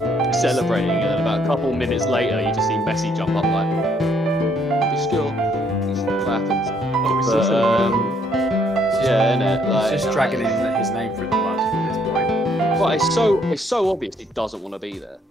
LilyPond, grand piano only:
\new Staff \with { instrumentName = "Grand piano" } { \time 4/4 \key a \minor \tempo 4 = 106 e''16 g''16 f''4 e''4. r8 e''8~ | e''16 g''16 a''4. g''8~ g''32 e''32 d''8. d''8~ | d''16 f''16 g''4 f''4~ f''16 b'8. g''8~ | g''16 b''16 c'''4 c'''8 b''8. e''8. e''8~ |
e''16 g''8 e''8. d''16 c''8. e''8 g''4 | b''8 a''4 g''8. f''16 g''8 b''4 | }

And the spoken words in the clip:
celebrating. And then about a couple minutes later, you just see Messi jump up like, could be skill. What happened? Oh, we But, um, It's just, Yeah, innit? Like, he's just I- dragging in his name through the mud at this point. Well, it's so it's so obvious he doesn't want to be there.